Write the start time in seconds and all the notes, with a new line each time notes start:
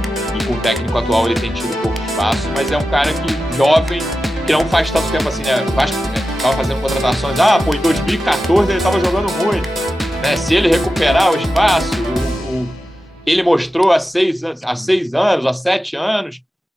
Already playing: G3 A3 C4 G4 A4, downlifter
0.04 A3, finger snap
0.16 A2 A3 E4 G4 B4 E5, open hi-hat
0.28 A1 A3, closed hi-hat
0.40 A3, kick, snare, closed hi-hat
0.52 A2 A3 E4 G4 C5
0.64 A3 E4 G4 C5, finger snap, open hi-hat
0.76 E2 A3, finger snap, closed hi-hat
0.88 E3 B3 E4 G4 B4, kick, closed hi-hat
1.00 B3
1.12 E2 G3 B3 E4 B4, open hi-hat
1.24 B3, closed hi-hat
1.36 G4, kick, snare, closed hi-hat
1.48 E2 G3 B3 E4 D5
1.60 A3 B3 A4, open hi-hat
1.72 A4, closed hi-hat
1.84 E2 G3 B3 E4 B4, kick, closed hi-hat
1.96 B3, finger snap
2.08 G3 B3 E4 A4 E5, open hi-hat
2.20 E2 B3, closed hi-hat
2.32 G3 B3 G4, kick, snare, closed hi-hat
2.44 G3 B3 E4 B4
2.56 C3 G3 B3 E4 B4, finger snap, open hi-hat
2.68 C2 B3, finger snap, closed hi-hat
2.80 C3 C4 D4 G4, kick, closed hi-hat
2.92 C4
3.04 C2 C3 E3 G3 C4 D4 E4 C5, snare, open hi-hat
3.16 C4, closed hi-hat
3.28 G4, kick, snare, closed hi-hat
3.40 C2 C3 G3 C4 D4 E4 D5
3.52 C4, open hi-hat
3.64 E4, closed hi-hat
3.76 C2 C3 G3 C4 D4 E4 C5, kick, closed hi-hat
3.88 C4, finger snap
4.00 C3 G3 C4 D4 E4 E5, open hi-hat
4.12 C2 C4, closed hi-hat
4.24 C4, kick, snare, closed hi-hat
4.36 C3 G3 C4 D4 E4 C5
4.48 A2 G3 C4 D4 E4 C5, finger snap, open hi-hat
4.60 G1 C4, finger snap, closed hi-hat
4.72 A3 E4 G4 A4, kick, closed hi-hat, tambourine
4.84 A3, tambourine
4.96 A1 A2 A3 E4 G4 C5, open hi-hat, tambourine
5.08 A3, closed hi-hat, tambourine
5.20 E4, kick, snare, closed hi-hat, tambourine
5.31 A1 A2 A3 E4 G4 D5, tambourine
5.44 G3 A3 G4, open hi-hat, tambourine
5.56 E4, closed hi-hat, tambourine
5.68 A1 A2 A3 E4 G4 C5, kick, closed hi-hat, tambourine
5.79 A3, finger snap, tambourine
5.92 A2 A3 E4 G4 E5, open hi-hat, tambourine
6.04 A1 A3, closed hi-hat, tambourine
6.16 A3 A4, kick, snare, closed hi-hat, tambourine
6.28 A2 A3 D4 E4 G4 C5, tambourine
6.39 A2 A3 E4 G4 C5, finger snap, open hi-hat, tambourine
6.51 A1 A3, finger snap, closed hi-hat, tambourine
6.63 A4, kick, closed hi-hat, tambourine
6.76 A3, tambourine
6.88 A1 A2 G3 A3 E4 G4 C5, open hi-hat, tambourine
7.00 A3, closed hi-hat, tambourine
7.12 A4, kick, snare, closed hi-hat, tambourine
7.24 A1 A2 A3 E4 G4 D5, tambourine
7.36 A3, open hi-hat, tambourine
7.48 B4, closed hi-hat, tambourine
7.60 A1 A2 A3 E4 G4 C5, kick, closed hi-hat, tambourine
7.72 A3, finger snap, tambourine
7.84 A2 A3 E4 G4 B4 E5, open hi-hat, tambourine
7.96 A1 A3, closed hi-hat, tambourine
8.08 A3, kick, snare, closed hi-hat, tambourine
8.20 A2 A3 E4 G4 C5, tambourine
8.32 A3 E4 G4 C5, finger snap, open hi-hat, tambourine
8.44 E2 A3, finger snap, closed hi-hat
8.56 E3 B3 E4 G4 B4, kick, closed hi-hat, tambourine
8.68 E4, tambourine
8.79 E2 G3 B3 E4 B4, open hi-hat, tambourine
8.92 E4, closed hi-hat, tambourine
9.04 B4, kick, snare, closed hi-hat, tambourine
9.16 E2 G3 B3 E4 D5, tambourine
9.28 A3 E4 A4, open hi-hat, tambourine
9.40 B4, closed hi-hat, tambourine
9.52 E2 G3 B3 E4 B4, kick, closed hi-hat, tambourine
9.64 E4, finger snap, tambourine
9.76 G3 B3 E4 B4 E5, open hi-hat, tambourine
9.88 E2 E4, closed hi-hat, tambourine
10.00 E3 E4, kick, snare, closed hi-hat, tambourine
10.12 G3 B3 E4 A4 B4, tambourine
10.24 C3 G3 B3 E4 B4, finger snap, open hi-hat, tambourine
10.36 C2 E4, finger snap, closed hi-hat, tambourine
10.48 C3 C4 D4 G4, kick, closed hi-hat, tambourine
10.60 C4, tambourine
10.72 C2 C3 E3 G3 C4 D4 E4 C5, open hi-hat, tambourine
10.84 C4, kick, closed hi-hat, tambourine
10.96 G4, kick, snare, closed hi-hat, tambourine
11.08 C2 C3 G3 C4 D4 E4 D5, tambourine
11.20 C4, open hi-hat, tambourine
11.31 A4, closed hi-hat, tambourine
11.44 C2 C3 G3 C4 D4 E4 C5, kick, closed hi-hat, tambourine
11.56 C4, finger snap, tambourine
11.68 C3 G3 D4 E4 B4 E5, open hi-hat, tambourine
11.80 G1 C4, closed hi-hat, tambourine
11.92 C4, kick, snare, closed hi-hat, tambourine
12.04 C3 G3 D4 E4 C5 D5, tambourine
12.16 A1 A2 A3 C4 E4 G4 C5, kick, crash, tambourine, impact
12.28 tambourine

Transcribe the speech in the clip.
e com o técnico atual ele tem tido pouco espaço, mas é um cara que jovem, que não faz tanto tempo assim, né? O Vasco estava fazendo contratações, ah, pô, em 2014 ele estava jogando muito, né? Se ele recuperar o espaço, o, o ele mostrou há seis, há seis anos, há sete anos,